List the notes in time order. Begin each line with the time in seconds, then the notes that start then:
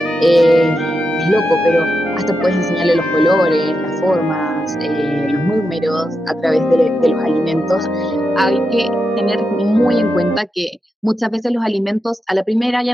Already playing: G1 D#3 A#3 D#4
0.05 D#5
0.41 F5
0.78 G5
1.31 F1 F3 G#3 D4 G#5
1.68 G5
2.05 F5
2.41 D5
2.95 G1 D#3 G3 D#4 C5
3.51 A#4
4.08 G#1 C4 G#4
4.67 A#1 A#3 G4
5.28 D#4
5.57 D4
5.85 F3 C4 D4
6.14 A#3
6.43 D#2 G3 C4 D#5
7.00 G3 A#3 G4 D#5
7.28 C5
7.56 F2 G3 D#4 A#4 D#5
7.84 C5
8.10 G2 G3 D4 A#4 D#5
8.39 C4
8.66 G3 A#3 D#5
8.94 D5
9.22 C5
9.49 A#4
9.76 F2 G#3 D4 C5
10.04 D5
10.30 G#3 C4 C5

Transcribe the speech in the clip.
eh, es loco, pero hasta puedes enseñarle los colores, las formas, eh, los números a través de, los alimentos. Hay que tener muy en cuenta que muchas veces los alimentos a la primera ya